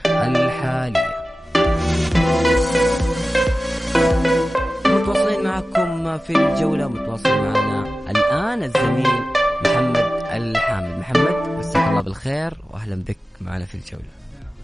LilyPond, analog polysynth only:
\new Staff \with { instrumentName = "Analog polysynth" } { \time 4/4 \key e \minor \tempo 4 = 100 <e d' g'>4 r4. <e d' g'>8. r16 <e c' b'>8~ | <e c' b'>4 r4. <e c' e'>8. r8. | <g c' a'>4 r4. <g c' e'>8. r8. | <d c' g'>4 r4. <d c' g'>8. r8. |
<e d' g'>4 r4. <e d' a'>8. r16 <e c' b'>8 | }